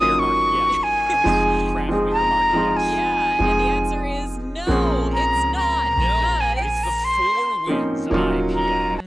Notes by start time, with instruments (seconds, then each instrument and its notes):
Already playing: 808-style bass G#1, felt piano F#3 A#3 C#4 G#4
0.00 felt piano D#4 F4, flute D#6
0.19 flute C#6
0.83 flute G#5
1.24 808-style bass F1, felt piano F3 G#3 C4 D#4
1.28 felt piano G#4
1.89 felt piano F3 G#3 C4 D#4
1.93 felt piano G#4
2.12 flute A#5
2.53 felt piano F3 G#3 C4 D#4
2.57 felt piano F4
2.77 flute G#5
3.39 808-style bass F1, felt piano F3 G#3 C4 D#4
3.43 felt piano G#4
4.67 808-style bass A#1, felt piano F3 A#3 C4 C#4
4.71 felt piano G#4
5.13 flute A#5
5.33 808-style bass C#2
5.55 flute A#5
5.97 808-style bass A#1
6.40 flute G#5
6.56 flute G5
6.62 flute G#5
6.83 flute A#5
7.04 flute C6
7.67 felt piano F3 A#3 C4 C#4 D#4
8.10 808-style bass D#1, felt piano F3 A#3 C#4 D#4
8.14 felt piano F#3 F4
8.55 flute A#5